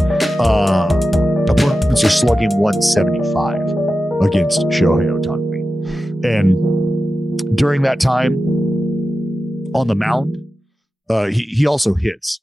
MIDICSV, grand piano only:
0, 0, Header, 1, 2, 480
1, 0, Start_track
1, 0, Key_signature, -6, "minor"
1, 0, Tempo, 458015
1, 1185, Time_signature, 4, 2, 24, 8
1, 11996, End_track
2, 0, Start_track
2, 0, Title_t, "Grand piano"
2, 0, Program_c, 0, 0
2, 105, Note_on_c, 0, 74, 82
2, 195, Note_off_c, 0, 74, 0
2, 224, Note_on_c, 0, 75, 83
2, 405, Note_off_c, 0, 75, 0
2, 465, Note_on_c, 0, 70, 68
2, 645, Note_off_c, 0, 70, 0
2, 706, Note_on_c, 0, 74, 81
2, 886, Note_off_c, 0, 74, 0
2, 946, Note_on_c, 0, 75, 81
2, 1126, Note_off_c, 0, 75, 0
2, 1185, Note_on_c, 0, 75, 87
2, 1366, Note_off_c, 0, 75, 0
2, 1424, Note_on_c, 0, 74, 78
2, 1763, Note_off_c, 0, 74, 0
2, 1786, Note_on_c, 0, 75, 79
2, 1966, Note_off_c, 0, 75, 0
2, 2025, Note_on_c, 0, 74, 71
2, 2115, Note_off_c, 0, 74, 0
2, 2146, Note_on_c, 0, 75, 93
2, 2326, Note_off_c, 0, 75, 0
2, 2384, Note_on_c, 0, 77, 83
2, 3063, Note_off_c, 0, 77, 0
2, 3106, Note_on_c, 0, 75, 83
2, 3286, Note_off_c, 0, 75, 0
2, 3344, Note_on_c, 0, 74, 76
2, 3683, Note_off_c, 0, 74, 0
2, 3705, Note_on_c, 0, 75, 77
2, 3885, Note_off_c, 0, 75, 0
2, 3946, Note_on_c, 0, 74, 68
2, 4036, Note_off_c, 0, 74, 0
2, 4066, Note_on_c, 0, 75, 84
2, 4246, Note_off_c, 0, 75, 0
2, 4304, Note_on_c, 0, 70, 74
2, 4485, Note_off_c, 0, 70, 0
2, 4546, Note_on_c, 0, 74, 79
2, 4726, Note_off_c, 0, 74, 0
2, 4785, Note_on_c, 0, 75, 75
2, 4965, Note_off_c, 0, 75, 0
2, 11996, End_track
0, 0, End_of_file